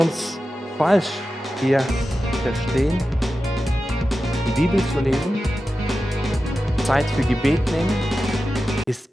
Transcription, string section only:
0.00 1.85 G#2 medium
0.00 1.85 G#3 medium
0.00 1.85 B3 medium
0.00 1.85 F#4 medium
0.00 1.87 G#4 medium
1.89 8.84 G#3 medium
1.89 5.19 A#3 medium
1.89 5.19 C#4 medium
5.22 8.84 D#4 medium
5.22 8.84 F#4 medium
5.22 8.84 A#4 medium
5.22 8.84 B4 medium

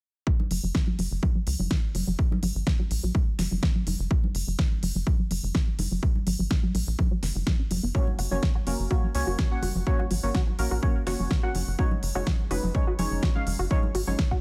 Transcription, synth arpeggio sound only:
0.27 0.31 F#3 medium
0.51 0.60 F#3 medium
0.63 0.67 F#3 medium
0.87 0.96 F#3 medium
0.99 1.03 F#3 medium
1.23 1.32 F#3 medium
1.35 1.39 F#3 medium
1.59 1.68 F#3 medium
1.71 1.75 F#3 medium
1.95 2.04 F#3 medium
2.07 2.11 F#3 medium
2.31 2.40 F#3 medium
2.43 2.47 F#3 medium
2.67 2.76 F#3 medium
2.79 2.83 F#3 medium
3.03 3.12 F#3 medium
3.15 3.19 F#3 medium
3.39 3.48 F#3 medium
3.51 3.55 F#3 medium
3.75 3.84 F#3 medium
3.87 3.91 F#3 medium
4.11 4.20 F#3 medium
4.23 4.27 F#3 medium
4.47 4.56 F#3 medium
4.59 4.63 F#3 medium
4.83 4.92 F#3 medium
4.95 4.99 F#3 medium
5.19 5.28 F#3 medium
5.31 5.35 F#3 medium
5.55 5.64 F#3 medium
5.67 5.71 F#3 medium
5.91 6.00 F#3 medium
6.03 6.07 F#3 medium
6.27 6.36 F#3 medium
6.39 6.43 F#3 medium
6.63 6.72 F#3 medium
6.75 6.79 F#3 medium
6.99 7.08 F#3 medium
7.11 7.15 F#3 medium
7.35 7.39 F#4 medium
7.47 7.53 F#3 medium
7.59 7.63 C#4 medium
7.71 7.80 F#3 medium
7.83 7.92 B3 medium
7.95 7.99 F#3 medium
8.19 8.25 F#4 loud
8.31 8.35 F#3 medium
8.55 8.61 F#4 loud
8.67 8.71 F#3 medium
8.91 8.97 F#4 medium
9.03 9.07 F#3 medium
9.27 9.33 F#4 loud
9.39 9.42 F#3 medium
9.63 9.69 F#4 medium
9.75 9.79 F#3 medium
9.99 10.05 F#4 medium
10.11 10.15 F#3 medium
10.35 10.41 F#4 loud
10.47 10.51 F#3 medium
10.71 10.77 F#4 medium
10.83 10.87 F#3 medium
11.07 11.13 F#4 medium
11.19 11.23 F#3 medium
11.43 11.49 F#4 loud
11.55 11.59 F#3 medium
11.79 11.85 F#4 medium
11.91 11.95 F#3 medium
12.15 12.21 F#4 loud
12.27 12.31 F#3 medium
12.51 12.57 F#4 loud
12.63 12.67 F#3 medium
12.87 12.93 F#4 loud
12.99 13.03 F#3 medium
13.23 13.29 F#4 loud
13.35 13.39 F#3 medium
13.59 13.65 F#4 loud
13.71 13.75 F#3 medium
13.95 14.01 F#4 loud
14.07 14.11 F#3 medium
14.31 14.37 F#4 loud

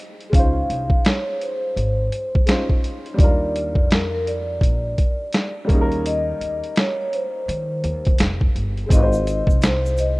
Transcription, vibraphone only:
0.35 1.02 F5 loud
1.06 1.25 C#5 medium
1.28 1.40 C#5 medium
1.43 2.45 C5 medium
3.21 3.87 D5 medium
3.93 4.12 A#4 medium
4.14 4.26 A#4 medium
4.28 5.52 D5 medium
6.06 6.73 D#5 medium
6.78 6.97 C#5 medium
7.01 7.12 C#5 medium
7.14 8.16 C5 medium
8.92 9.59 D#5 medium
9.64 9.83 C5 medium
9.86 9.97 C5 medium
9.99 10.20 D#5 medium

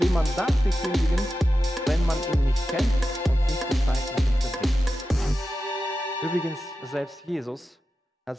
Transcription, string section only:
0.00 5.10 F4 medium
0.00 5.10 C5 medium
0.00 2.11 G5 medium
0.00 5.10 A5 medium
1.98 5.10 F5 medium
5.10 6.91 G4 medium
5.18 6.91 D5 medium
5.25 6.91 A5 medium
5.31 6.91 A#5 medium

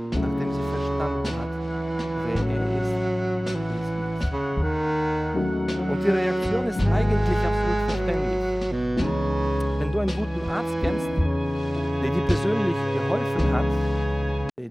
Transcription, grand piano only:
0.00 0.13 G3 soft
0.00 0.13 A#3 soft
0.00 0.14 C4 soft
0.00 0.13 C#4 soft
0.00 0.15 F4 soft
0.14 4.58 F#3 soft
0.14 2.34 A3 soft
0.14 2.37 C#4 soft
0.14 4.59 E4 soft
0.14 4.59 F#4 soft
2.35 4.57 A3 soft
2.35 4.59 C#4 soft
5.34 6.74 F#3 soft
5.34 6.79 A3 soft
5.34 6.80 C#4 soft
5.34 6.80 D#4 soft
5.34 6.80 F#4 medium
6.76 8.97 F#3 soft
6.76 8.96 G#3 soft
6.81 8.97 B3 soft
6.87 9.02 E4 soft
8.97 13.36 E3 soft
8.97 13.37 G#3 soft
8.97 10.80 B3 soft
8.97 10.82 C#4 soft
9.01 10.84 D#4 soft
10.82 13.38 B3 soft
10.82 13.39 C#4 soft
10.82 13.40 D#4 soft
11.74 12.52 E4 soft
12.30 13.17 G#4 soft
12.85 13.63 B4 soft
13.37 14.50 E3 soft
13.37 14.50 G#3 soft
13.37 14.50 B3 soft
13.42 14.50 C#4 soft
13.42 14.50 D#4 soft

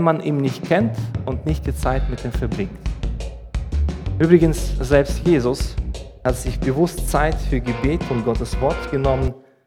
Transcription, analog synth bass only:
1.83 2.09 G1 medium
2.35 2.48 B1 medium
2.86 2.93 A#1 soft
3.04 3.17 A#1 medium
3.55 3.62 D2 soft
3.72 3.85 D2 medium
4.06 4.20 G2 medium
4.41 4.54 F#1 medium
4.58 4.84 G1 medium
5.09 5.22 A#1 medium
5.60 5.67 B1 soft
5.78 5.91 B1 medium
6.29 6.36 G1 soft
6.47 6.60 G1 medium
6.98 7.11 F1 loud
7.15 7.28 F#1 medium
7.32 7.59 G1 medium
7.84 7.97 B1 medium
8.36 8.42 A#1 soft
8.53 8.66 A#1 medium
9.05 9.11 D2 soft
9.21 9.28 D2 medium

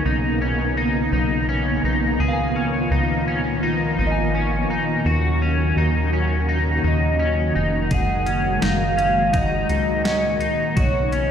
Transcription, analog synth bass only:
0.05 1.09 B1 medium
1.12 1.80 B1 loud
1.84 2.18 B1 medium
2.20 2.88 C#2 medium
2.91 3.94 C#2 medium
3.98 4.66 G#1 medium
5.06 5.73 D#2 loud
5.77 6.80 D#2 loud
6.84 7.52 D#2 loud
7.56 7.90 F1 medium
7.91 8.59 F#1 loud
8.63 9.66 F#1 medium
9.70 10.38 C#2 medium
10.77 11.31 B1 loud

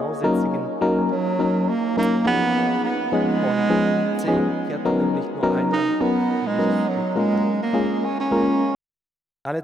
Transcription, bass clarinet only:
1.11 1.70 F#3 loud
1.69 1.97 A#3 loud
1.98 2.24 A#3 loud
2.27 2.80 B3 loud
2.85 3.11 B3 loud
3.14 4.53 G#3 loud
5.73 6.03 D#4 loud
6.02 6.48 B3 loud
6.47 6.90 G#3 loud
6.88 7.17 F#3 medium
7.18 7.59 G#3 loud
7.62 8.06 A#3 loud
8.04 8.20 C#4 medium
8.20 8.75 C#4 medium

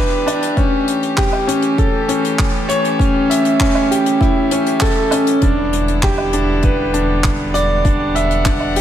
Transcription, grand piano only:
0.00 0.26 D4 medium
0.00 0.60 E4 medium
0.00 0.59 G4 medium
0.00 0.25 B4 medium
0.00 0.59 E5 medium
0.26 0.56 D4 medium
0.57 0.86 C#4 medium
1.17 1.47 G4 loud
1.48 1.77 C#4 medium
1.78 2.07 A4 medium
2.08 2.37 C#4 medium
2.69 2.98 C#5 loud
2.99 3.28 C#4 medium
3.30 3.59 E5 medium
3.60 3.89 C#4 medium
3.91 4.20 G4 medium
4.21 4.50 E4 medium
4.52 4.80 C#4 medium
4.82 5.10 A4 loud
5.12 5.41 C#4 medium
5.42 5.71 D4 medium
6.03 6.32 G4 loud
6.33 6.62 D4 medium
6.63 6.92 B4 medium
6.94 7.23 D4 medium
7.54 7.83 D5 loud
7.85 8.14 D4 medium
8.15 8.44 E5 medium
8.45 8.74 D4 medium
8.76 8.80 G4 medium

